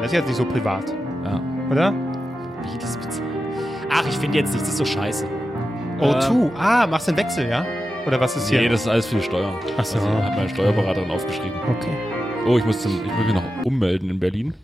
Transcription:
Already playing: grand piano F2 D4, violin D5
0.00 cello G4, grand piano A#4
0.17 grand piano D4
0.27 cello F4
0.35 grand piano C4
0.52 grand piano D4, cello D4
0.70 grand piano A#4
0.80 cello D#4
0.88 grand piano D4
1.05 grand piano F2, cello C3, violin G#4
1.32 grand piano C3
1.57 grand piano C4
1.82 grand piano F4
2.07 grand piano G#4
2.33 grand piano F4
2.57 grand piano D#2, cello D#3, violin G4
2.83 grand piano A#2
3.08 grand piano D#4
3.33 grand piano G4
3.58 grand piano A#4
3.81 grand piano G4
4.05 grand piano C2
4.29 grand piano G2
4.54 grand piano D#4
4.79 grand piano G4
5.04 grand piano C5
5.30 grand piano G4
5.55 grand piano A#1, cello D#3, violin F4
5.81 grand piano F2
6.08 grand piano F4
6.34 grand piano A#4
6.60 violin A#4, grand piano D#5
6.86 grand piano A#4, violin D5
7.12 grand piano F2, violin F5
7.37 violin D#5
7.63 grand piano F4 G#4 C5, cello G#4
7.88 cello G4
8.13 grand piano F4 G#4 C5, cello F4, violin D5
8.39 cello D4
8.63 grand piano D#2, cello D#4, violin C5
9.13 cello F4, grand piano G4 A#4 D#5
9.38 cello G4, violin A#4
9.63 cello D#4, grand piano G4 A#4 D#5, violin A#4
9.88 cello D4
10.13 grand piano C2, cello C4, violin F5
10.38 violin D#5
10.63 cello D#4, grand piano G4 C5 D#5
11.13 grand piano D#4 G4 C5, cello G4, violin D5
11.62 grand piano A#1, cello D#4, violin C5
11.86 cello G#4
12.10 grand piano D#4 F4 A#4, cello G4
12.34 cello F4, violin A#4
12.59 grand piano D#4 F4 A#4, cello D#4
12.84 cello F4
13.08 grand piano F2, cello D4, violin A#5
13.33 violin G#5
13.57 grand piano C4 F4 G#4, cello C4

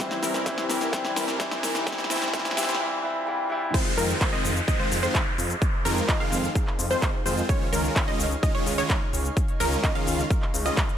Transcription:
Already playing: grand piano E3, riser
0.00 analog synth pad C2 C3 E4 G4, supersaw synth E3 G3 C4 E4 C5, grand piano G3 C4 E4
0.11 snare, shaker
0.23 supersaw synth E3 G3 C4 E4 A#4, snare, open hi-hat, shaker
0.34 snare, closed hi-hat, shaker
0.45 grand piano E3 G3 C4 E4, supersaw synth E3 G3 C4 E4 C5, kick, snare, closed hi-hat, shaker
0.58 snare, shaker
0.69 supersaw synth E3 G3 C4 E4 A#4, snare, open hi-hat, shaker
0.81 snare, closed hi-hat, shaker
0.92 grand piano E3 G3 C4 E4, supersaw synth E3 G3 C4 E4 C5, kick, snare, closed hi-hat, shaker
1.05 snare, shaker
1.16 supersaw synth E3 G3 C4 E4 A#4, snare, open hi-hat, shaker
1.28 snare, closed hi-hat, shaker
1.38 grand piano E3 G3 C4 E4, supersaw synth E3 G3 C4 E4 C5, kick, snare, closed hi-hat, shaker
1.51 snare, shaker
1.63 supersaw synth E3 G3 C4 E4 A#4, snare, open hi-hat, shaker
1.75 snare, closed hi-hat, shaker
1.85 grand piano E3 G3 C4 E4, supersaw synth E3 G3 C4 E4 C5, kick, snare, closed hi-hat, shaker
1.92 snare
1.98 snare, shaker
2.04 snare
2.09 grand piano E3 G3 C4 E4, supersaw synth E3 G3 C4 E4 C5, snare, open hi-hat, shaker
2.16 snare
2.22 snare, closed hi-hat, shaker
2.28 snare
2.32 grand piano E3 G3 C4 E4, supersaw synth E3 G3 C4 E4 C5, kick, snare, closed hi-hat, shaker
2.39 snare
2.45 snare, closed hi-hat, shaker
2.51 snare
2.56 grand piano E3 G3 C4 E4, supersaw synth E3 G3 C4 E4 C5, snare, open hi-hat, shaker
2.63 snare
2.69 snare, closed hi-hat, shaker
2.75 snare
2.79 grand piano E3 G3 C4 E4, swell
3.02 grand piano E3 G3 C4 E4
3.26 grand piano E3 G3 C4 E4
3.49 grand piano E3 G3 C4 E4
3.74 supersaw synth D#3 G#3 C4 F4 C5, analog synth pad D#4 G#4 C5 F5, synth pluck C5, kick, closed hi-hat, crash, downlifter, shaker
3.98 detuned saw bass F2, supersaw synth D#3 G#3 C4 F4 A#4, synth pluck A#4, open hi-hat, shaker
4.09 closed hi-hat, shaker
4.21 supersaw synth D#3 G#3 C4 F4 C5, synth pluck C5, kick, clap, closed hi-hat, shaker
4.33 supersaw synth D#3 G#3 C4 F4 D#5, synth pluck D#5
4.44 detuned saw bass F2, open hi-hat, shaker
4.56 closed hi-hat, shaker
4.68 supersaw synth D#3 G#3 C4 F4 D#5, synth pluck D#5, kick, closed hi-hat, shaker
4.79 supersaw synth D#3 G#3 C4 F4 C5, synth pluck C5
4.91 detuned saw bass F2, open hi-hat, shaker
5.03 supersaw synth D#3 G#3 C4 F4 C5, synth pluck C5, closed hi-hat, shaker
5.15 kick, clap, closed hi-hat, shaker
5.38 detuned saw bass F2, open hi-hat, shaker
5.50 closed hi-hat, shaker
5.62 kick, closed hi-hat, shaker
5.85 detuned saw bass F2, supersaw synth D#3 G#3 C4 F4 A#4, synth pluck A#4, open hi-hat, shaker
5.97 closed hi-hat, shaker
6.08 supersaw synth D#3 G#3 C4 F4 D#5, synth pluck D#5, kick, clap, closed hi-hat, shaker
6.20 supersaw synth D#3 G#3 C4 F4 F5, synth pluck F5
6.32 detuned saw bass F2, open hi-hat, shaker
6.44 closed hi-hat, shaker
6.55 kick, closed hi-hat, shaker
6.67 clap
6.79 detuned saw bass F2, open hi-hat, shaker
6.91 supersaw synth D#3 G#3 C4 F4 C5, synth pluck C5, closed hi-hat, shaker
7.02 kick, clap, closed hi-hat, shaker
7.26 detuned saw bass F2, supersaw synth D#3 G#3 C4 F4 C5, synth pluck C5, open hi-hat, shaker
7.37 closed hi-hat, shaker
7.49 supersaw synth D#3 G#3 C#4 F4 C#5, synth pluck C#5, analog synth pad C#5, kick, closed hi-hat, shaker
7.72 detuned saw bass C#2, supersaw synth D#3 G#3 C#4 F4 A#4, synth pluck A#4, open hi-hat, shaker
7.84 closed hi-hat, shaker
7.96 supersaw synth D#3 G#3 C#4 F4 C#5, synth pluck C#5, kick, clap, closed hi-hat, shaker
8.08 supersaw synth D#3 G#3 C#4 F4 D#5, synth pluck D#5
8.19 detuned saw bass C#2, open hi-hat, shaker
8.31 closed hi-hat, shaker
8.43 supersaw synth D#3 G#3 C#4 F4 D#5, synth pluck D#5, kick, closed hi-hat, shaker
8.55 supersaw synth D#3 G#3 C#4 F4 C#5, synth pluck C#5
8.66 detuned saw bass C#2, open hi-hat, shaker
8.78 supersaw synth D#3 G#3 C#4 F4 C#5, synth pluck C#5, closed hi-hat, shaker
8.90 kick, clap, closed hi-hat, shaker
9.13 detuned saw bass C#2, open hi-hat, shaker
9.25 closed hi-hat, shaker
9.37 kick, closed hi-hat, shaker
9.48 closed hi-hat
9.60 detuned saw bass C#2, supersaw synth D#3 G#3 C#4 F4 A#4, synth pluck A#4, open hi-hat, shaker
9.72 closed hi-hat, shaker
9.83 supersaw synth D#3 G#3 C#4 F4 D#5, synth pluck D#5, kick, clap, closed hi-hat, shaker
9.95 supersaw synth D#3 G#3 C#4 F4 F5, synth pluck F5, closed hi-hat
10.07 detuned saw bass C#2, open hi-hat, shaker
10.19 closed hi-hat, shaker
10.30 kick, closed hi-hat, shaker
10.42 clap
10.54 detuned saw bass C#2, open hi-hat, shaker
10.66 supersaw synth D#3 G#3 C#4 F4 D#5, synth pluck D#5, closed hi-hat, shaker
10.77 kick, clap, closed hi-hat, shaker
10.89 closed hi-hat

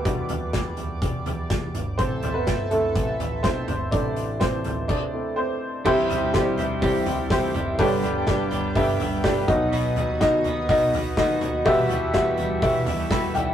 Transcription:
Already playing: upright piano G3 B3 C4 D4 E4 F#4 B4 C5 D5 E5, analog synth pad G3 D6
0.05 picked electric bass E2, upright piano G3 D4 F#4, analog synth pad D5, kick, closed hi-hat
0.29 closed hi-hat, floor tom
0.53 picked electric bass E2, kick, snare, closed hi-hat
0.77 closed hi-hat, floor tom
1.02 kick, closed hi-hat
1.26 picked electric bass E2, closed hi-hat, floor tom
1.50 kick, snare, closed hi-hat
1.74 picked electric bass G1, closed hi-hat, floor tom
1.98 picked electric bass A1, upright piano C4 C5, analog synth pad A4 E5 A5, kick, closed hi-hat
2.23 closed hi-hat, floor tom
2.34 picked electric bass G1, upright piano B3 B4
2.47 kick, snare, closed hi-hat
2.71 upright piano A3 C4 E4 A4, closed hi-hat, floor tom
2.96 picked electric bass A1, kick, closed hi-hat
3.20 closed hi-hat, floor tom
3.43 picked electric bass B1, upright piano C4 C5, kick, snare, closed hi-hat
3.68 picked electric bass G1, closed hi-hat, floor tom
3.91 picked electric bass A1, upright piano A3 C4 D4 E4 D5, kick, closed hi-hat
4.16 closed hi-hat
4.40 picked electric bass A1, upright piano C4 C5, kick, snare, closed hi-hat
4.64 closed hi-hat, floor tom
4.88 upright piano D4 D5, kick, crash
5.13 upright piano A3 C4 E4
5.36 upright piano C4 C5
5.85 picked electric bass C2, upright piano G2 C4 E4 G4 C5, clean electric guitar C3 E3 G3 E4 G4, analog synth pad G4 E5 C6, kick, crash
6.09 clean electric guitar G3 E4 G4, floor tom, hi-hat pedal, open hi-hat
6.22 picked electric bass B1
6.33 clean electric guitar E3 G3 E4 G4, upright piano C4 E4 G4 C5, kick, snare, hi-hat pedal, open hi-hat
6.40 upright piano D5
6.57 clean electric guitar G3 E4 G4, floor tom, hi-hat pedal, open hi-hat
6.82 picked electric bass C2, clean electric guitar C3 E3 G3 E4 G4, upright piano C4 E4 G4 D5, kick, hi-hat pedal, open hi-hat
7.06 clean electric guitar G3 E4 G4, floor tom, hi-hat pedal, open hi-hat
7.30 picked electric bass D2, clean electric guitar E3 G3 E4 G4, upright piano C4 E4 G4 C5, kick, snare, hi-hat pedal, open hi-hat
7.54 picked electric bass F#1, clean electric guitar G3 E4 G4, floor tom, hi-hat pedal, open hi-hat
7.79 picked electric bass G1, clean electric guitar G2 D3 G3 B3 D4 G4, upright piano G2 D3 D4 G4 B4 C#5, analog synth pad B4 G5 D6, kick, hi-hat pedal, open hi-hat
7.85 upright piano D5
8.02 clean electric guitar G3 B3 D4 G4, floor tom, hi-hat pedal, open hi-hat
8.27 picked electric bass G1, clean electric guitar G3 B3 D4 G4, upright piano D4 G4 B4 D5, kick, snare, hi-hat pedal, open hi-hat
8.51 clean electric guitar G3 B3 D4 G4, floor tom, hi-hat pedal, open hi-hat
8.75 clean electric guitar G2 D3 G3 B3 D4 G4, upright piano D4 G4 B4 E5, kick, hi-hat pedal, open hi-hat
8.99 picked electric bass G1, clean electric guitar G3 B3 D4 G4, floor tom, hi-hat pedal, open hi-hat
9.23 clean electric guitar G3 B3 D4 G4, upright piano D4 G4 B4 D5, kick, snare, hi-hat pedal, open hi-hat
9.47 upright piano B2 F#3 D#4 F#4 B4 D#5, clean electric guitar B3 D#4 F#4, analog synth pad F#5 D#6, kick, floor tom, hi-hat pedal, open hi-hat
9.72 clean electric guitar B2 F#3 B3 D#4 F#4, hi-hat pedal, open hi-hat
9.96 clean electric guitar B3 D#4 F#4, floor tom, hi-hat pedal, open hi-hat
10.09 picked electric bass D#2
10.20 clean electric guitar F#3 B3 D#4 F#4, upright piano D#4 F#4 B4 D#5, kick, snare, hi-hat pedal, open hi-hat
10.44 clean electric guitar B3 D#4 F#4, floor tom, hi-hat pedal, open hi-hat
10.69 picked electric bass B1, clean electric guitar B2 F#3 B3 D#4 F#4, upright piano D#4 F#4 B4 D#5, kick, hi-hat pedal, open hi-hat
10.93 clean electric guitar B3 D#4 F#4, floor tom, hi-hat pedal, open hi-hat
11.17 picked electric bass D#2, clean electric guitar F#3 B3 D#4 F#4, upright piano D#4 F#4 B4 D#5, kick, snare, hi-hat pedal, open hi-hat
11.41 picked electric bass D#2, clean electric guitar B3 D#4 F#4, floor tom, hi-hat pedal, open hi-hat
11.65 clean electric guitar E2 B2 E3 G3 B3 F#4, picked electric bass E2, upright piano B2 F#4 G4 B4 E5, analog synth pad G3 E6, kick, hi-hat pedal, open hi-hat
11.89 clean electric guitar E3 G3 B3 F#4, floor tom, hi-hat pedal, open hi-hat
12.13 picked electric bass E2, clean electric guitar E3 G3 B3 F#4, upright piano F#4 G4 B4 E5, kick, snare, hi-hat pedal, open hi-hat
12.37 clean electric guitar E3 G3 B3 F#4, floor tom, hi-hat pedal, open hi-hat
12.62 clean electric guitar E2 B2 E3 G3 B3 F#4, upright piano F#4 G4 B4 E5, kick, hi-hat pedal, open hi-hat
12.86 picked electric bass E2, clean electric guitar E3 G3 B3 F#4, floor tom, hi-hat pedal, open hi-hat
13.10 clean electric guitar E3 G3 B3 F#4, upright piano B5 E6, kick, snare, hi-hat pedal, open hi-hat
13.34 picked electric bass B1, clean electric guitar E3 G3 B3 F#4, upright piano D5 G5, floor tom, hi-hat pedal, open hi-hat

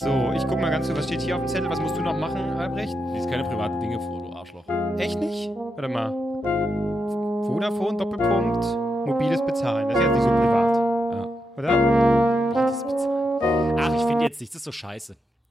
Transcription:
Already playing: bass trombone C2, euphonium E3, french horn C4, flugelhorn E5, trumpet G5
0.34 flugelhorn C#5
0.48 euphonium E3, french horn C4, flugelhorn E5, trumpet G5
0.77 flugelhorn G4
1.06 bass trombone A#1, euphonium E3, french horn C4, flugelhorn G4, trumpet G5
1.65 bass trombone G#1, euphonium F3, french horn C4, trumpet G#5
1.96 flugelhorn G#4
2.25 bass trombone C2, euphonium E3, french horn C4, flugelhorn G4, trumpet G5
2.85 bass trombone F2, euphonium F3, french horn C4, flugelhorn F4, trumpet G#5
4.68 bass trombone F2, euphonium G#3, french horn F4, flugelhorn G#4, trumpet F5
5.56 euphonium A#3
5.85 euphonium C4
6.44 bass trombone G#1, euphonium G#3, french horn F4, flugelhorn C5, trumpet F5
8.19 bass trombone A#1, euphonium A#3, french horn F4, flugelhorn C#5, trumpet F5
9.07 euphonium C4
9.36 euphonium C#4
9.94 bass trombone C#2, euphonium A#3, french horn F4, flugelhorn C#5, trumpet F5
11.68 bass trombone C#2, euphonium A#3, french horn F4, flugelhorn C#5, trumpet F5
12.55 euphonium C4
12.85 euphonium C#4
13.41 bass trombone D#2, euphonium A#3, french horn F#4, flugelhorn C5, trumpet D#5

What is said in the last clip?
So, ich guck mal ganz kurz, was steht hier auf dem Zettel? Was musst du noch machen, Albrecht? Lies keine privaten Dinge vor, du Arschloch. Echt nicht? Warte mal. Vodafone, Doppelpunkt, mobiles Bezahlen. Das ist jetzt nicht so privat, Ja. oder? Mobiles bezahlen. Ach, ich finde jetzt nichts, das ist so scheiße.